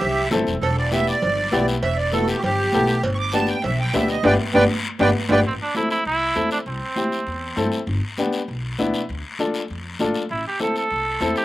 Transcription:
Already playing: G4 E5
0.01 C2, cowbell, high conga, low conga, long guiro
0.31 G1 C4 E4 A4, high conga, low conga, low timbale, short guiro
0.47 E1, short guiro
0.61 E1 A4, cowbell, high conga, long guiro
0.77 D5
0.92 B3 E4 G4 E5, high conga, short guiro
1.07 D5, short guiro
1.22 G1, cowbell, high conga, low conga, long guiro
1.52 B1 B3 E4 G4, high conga, low timbale, short guiro
1.68 short guiro
1.83 E1 E5, cowbell, high conga, long guiro
1.97 D5
2.12 B3 E4 A4, high conga, short guiro
2.23 F#4
2.27 G4, short guiro
2.38 F#4
2.42 G1 G4, cowbell, high conga, low conga, long guiro
2.72 B1 B3 E4 A4, high conga, short guiro
2.87 short guiro
3.03 G1, cowbell, high conga, long guiro
3.14 C#6
3.19 D6
3.32 B3 D4 G4 A5, high conga, short guiro
3.47 G5, short guiro
3.62 B1 E5, cowbell, high conga, low conga, long guiro
3.80 G5
3.94 D2 B3 D4 G4 E5, high conga, low timbale, short guiro
4.08 D#5, short guiro
4.23 G1 B3 D4 G4 B4 D5 G5, high conga, high timbale, long guiro
4.53 G1 B3 D4 G4 B4 D5 G5, high conga, high timbale, long guiro
4.99 G1 B3 D4 G4 B4 D5 G5, high conga, high timbale, long guiro
5.29 G1 B3 D4 G4 B4 D5 G5, high conga, high timbale, long guiro
5.45 C4, long guiro
5.62 D4
5.75 C4 E4 A4, high conga, short guiro
5.90 E4, short guiro
6.05 C2 E4, high conga, long guiro
6.35 E2 C4 E4 A4, high conga, short guiro
6.51 D4, short guiro
6.66 C2 C4, high conga, long guiro
6.96 C4 E4 G4, high conga, short guiro
7.12 short guiro
7.27 E2, high conga, long guiro
7.56 G2 C4 E4 A4, high conga, short guiro
7.72 short guiro
7.86 G1, high conga, long guiro
8.18 B3 D4 G4, high conga, short guiro
8.33 short guiro
8.48 B1, high conga, long guiro
8.78 D2 B3 D4 E4, high conga, short guiro
8.94 short guiro
9.09 D2, high conga, long guiro
9.39 D4 F4 A4, high conga, short guiro
9.54 short guiro
9.68 F2, high conga, long guiro
9.99 A1 D4 F4 A4, high conga, short guiro
10.14 short guiro
10.29 A1 E4, high conga, long guiro
10.48 G4
10.59 C4 E4 A4, high conga, short guiro
10.76 A4, short guiro
10.91 C2, high conga, long guiro
11.20 E2 C4 E4 A4, high conga, short guiro
11.36 G4, short guiro

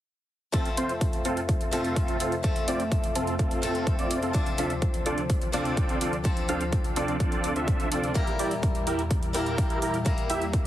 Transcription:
0.52 F2 C3 F3 A3 C4 F4 A4, kick, closed hi-hat
0.65 closed hi-hat
0.77 C4 F4 C5, closed hi-hat
0.89 closed hi-hat
1.01 kick, closed hi-hat
1.13 closed hi-hat
1.25 C4 F4 A4, closed hi-hat
1.37 closed hi-hat
1.49 kick, closed hi-hat
1.61 closed hi-hat
1.71 F3 A3 C4 F4 A4, closed hi-hat
1.85 closed hi-hat
1.96 kick, closed hi-hat
2.08 closed hi-hat
2.20 C4 F4 A4, closed hi-hat
2.32 closed hi-hat
2.43 F3 A3 C4 A4, kick, closed hi-hat
2.56 closed hi-hat
2.68 C4 F4 D5, closed hi-hat
2.80 closed hi-hat
2.92 kick, closed hi-hat
3.04 closed hi-hat
3.15 C4 F4 A4, closed hi-hat
3.27 closed hi-hat
3.39 A4, kick, closed hi-hat
3.51 closed hi-hat
3.62 F3 A3 C4 A4, closed hi-hat
3.75 closed hi-hat
3.87 kick, closed hi-hat
3.99 C4 F4 D5, closed hi-hat
4.11 closed hi-hat
4.22 C4 F4 A4, closed hi-hat
4.33 D2 F3 C4 D4 F4 A4 D5, kick, closed hi-hat
4.46 closed hi-hat
4.58 C4 D4 F4 A4 E5, closed hi-hat
4.70 closed hi-hat
4.82 kick, closed hi-hat
4.94 closed hi-hat
5.06 C4 D4 F4 A4 D5, closed hi-hat
5.18 closed hi-hat
5.30 kick, closed hi-hat
5.42 closed hi-hat
5.52 F3 C4 D4 F4 A4 D5, closed hi-hat
5.65 closed hi-hat
5.77 kick, closed hi-hat
5.89 closed hi-hat
6.01 C4 D4 F4 A4 D5, closed hi-hat
6.13 closed hi-hat
6.24 F3 C4 D4 A4, kick, closed hi-hat
6.37 closed hi-hat
6.49 C4 D4 F4 A4 F5, closed hi-hat
6.61 closed hi-hat
6.73 kick, closed hi-hat
6.84 closed hi-hat
6.96 C4 D4 F4 A4 D5, closed hi-hat
7.08 closed hi-hat
7.20 D4 D5, kick, closed hi-hat
7.32 closed hi-hat
7.44 closed hi-hat
7.56 C4 D4 F4 A4 E5, closed hi-hat
7.68 kick, closed hi-hat
7.80 closed hi-hat
7.92 C4 D4 F4 A4 D5, closed hi-hat
8.04 closed hi-hat
8.14 E2 A#2 G3 A#3 E4 A#4, kick, closed hi-hat
8.27 closed hi-hat
8.39 E4 G4 D5, open hi-hat
8.51 closed hi-hat
8.63 kick, closed hi-hat
8.75 closed hi-hat
8.87 E4 G4 A#4, open hi-hat
8.99 closed hi-hat
9.11 kick, closed hi-hat
9.23 closed hi-hat
9.33 G3 A#3 E4 G4 A#4, open hi-hat
9.46 closed hi-hat
9.58 kick, closed hi-hat
9.70 closed hi-hat
9.82 E4 G4 A#4, open hi-hat
9.94 closed hi-hat
10.05 G3 A#3 E4 A#4, kick, closed hi-hat
10.18 closed hi-hat
10.30 E4 G4 E5, open hi-hat
10.42 closed hi-hat
10.53 kick, closed hi-hat

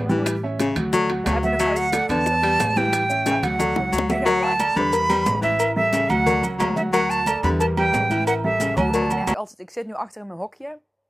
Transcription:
Already playing: A1
0.09 E3 G3 G4 G5, high bongo, high conga, maracas
0.26 high bongo, high timbale, maracas
0.43 C#4 C#5 E5, high conga
0.59 C#3, high bongo, high conga, high timbale, low timbale, maracas
0.76 D2 F#3 F#4 F#5, high bongo, high conga, low conga, high timbale, maracas
0.93 F#3 A3 A4 D5, high bongo, high conga, low conga, maracas
1.10 F#3 F#4 F#5, high bongo, high conga, high timbale
1.26 D2 F#3, high bongo, low bongo, high conga, high timbale, low timbale, maracas
1.43 F#3 F#4 E5 F#5, high bongo, high conga, maracas
1.59 F#3 F#4, high bongo, high timbale, maracas
1.76 F#5, high conga, maracas
1.92 A3 A4 D5, high bongo, high conga, high timbale, low timbale, maracas
2.09 E2 D3 B3 B4 D5 A5, high bongo, high timbale, maracas
2.26 high bongo, high conga, maracas
2.43 G3 B3 B4 D5, high bongo, high conga, high timbale
2.59 A1, high bongo, low bongo, high conga, high timbale, low timbale, maracas
2.76 E3 G3 G4 G5, high bongo, high conga, maracas
2.93 high bongo, high conga, high timbale, maracas
3.09 C#4 C#5 E5, high conga, maracas
3.26 C#3, high bongo, high conga, high timbale, low timbale, maracas
3.43 D2 F#3 F#4 F#5, high bongo, high conga, low conga, high timbale, maracas
3.59 F#3 A3 A4 D5, high bongo, high conga, low conga, maracas
3.76 C#2 F#3 F#4 F#5, high bongo, high timbale
3.92 D2 F#3, high conga, maracas
3.98 low bongo
4.09 F#3 F#4 E5 F#5, low bongo, high conga, low timbale, maracas
4.26 F#3 F#4 F#5, cowbell, low agogo, maracas
4.43 A5, high conga
4.60 A3 A4 D5, cowbell, high conga, low timbale, low agogo, maracas
4.76 E2 D3 G3 G4 B4 B5, cowbell, maracas
4.93 cowbell, high conga, low agogo, maracas
5.10 G3 G4 B4, low agogo, maracas
5.26 A1, cowbell, high conga, low timbale, maracas
5.42 E3 E4 E5, high conga, low agogo, maracas
5.60 cowbell, low agogo, maracas
5.76 G3 G4 A4 E5, high conga
5.93 C#3, cowbell, high conga, low timbale, low agogo, maracas
6.09 D2 F#3 F#4 F#5, high conga, low conga, low agogo, maracas
6.26 F#3 A3 A4 D5, cowbell, high conga, low conga, maracas
6.43 C#2 F#3 F#4 F#5, high conga, low agogo, maracas
6.59 D2 F#3, cowbell, high conga, low timbale, low agogo, maracas
6.76 F#3 F#4 E5 F#5, cowbell, high conga, maracas
6.92 F#3 F#4 F#5, cowbell, high conga, low agogo, maracas
7.10 A5, high conga, maracas
7.26 A3 A4 D5, cowbell, high conga, low timbale, low agogo, maracas
7.43 E2 D3 G3 G4 B4 B5, cowbell, maracas
7.60 A5, cowbell, high conga, low agogo, maracas
7.76 G3 G4 B4 G5, high conga, low agogo
7.93 A1, cowbell, high conga, low timbale, maracas
8.10 E3 E4 E5, high conga, low agogo, maracas
8.27 F#5, cowbell, high conga, low agogo, maracas
8.44 G3 G4 A4 E5, high conga
8.60 C#3, cowbell, high conga, low timbale, low agogo, maracas
8.77 D2 F#3 F#4 F#5 A5, high conga, low conga, low agogo, maracas
8.94 F#3 A3 A4 D5, cowbell, high conga, maracas
9.10 F#3 F#4 F#5, high conga, low agogo, maracas
9.27 D2 F#3, cowbell, high conga, low timbale, low agogo, maracas

